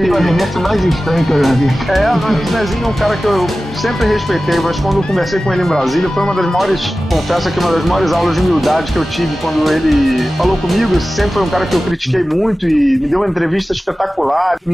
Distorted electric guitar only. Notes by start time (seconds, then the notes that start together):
Already playing: G2 D3
0.14 G2 D3
0.40 G2 D3
0.66 G2 D3
0.91 G2 D3
1.18 G2 D3
1.43 G2 D3
1.69 G2 D3 G3
1.95 D3 A3 D4
2.20 D3 A3
2.46 F2 C3 F3
2.73 F2 C3
2.97 G2 D3 G3
3.24 G2 D3
3.50 G2 D3
3.75 G2 D3 G3
4.02 G2 D3
4.28 G2 D3
4.53 G2 D3
4.77 G2 D3
5.03 G2 D3
5.28 G2 D3
5.54 G2 D3
5.80 G2 D3 G3
6.07 G2 D3
6.32 G2 D3
6.59 D3 A3 D4
6.83 D3 A3
7.11 G2 D3 G3
7.35 G2 D3 G3
7.61 G2 D3 G3
7.87 G2 D3 G3
8.12 G2 D3 G3
8.39 G2 D3 G3
8.65 G2 D3 G3
8.92 D#3 A#3 D#4
9.13 D#3 A#3 D#4
9.40 D#3 A#3 D#4
9.66 D#3 A#3 D#4
9.92 D#3 A#3 D#4
10.16 D#3 A#3 D#4
10.43 D#3 A#3 D#4
10.68 D#3 A#3 D#4
10.93 D#3 A#3 D#4
11.21 F2 C3 F3
11.45 F2 C3 F3
11.69 F2 C3 F3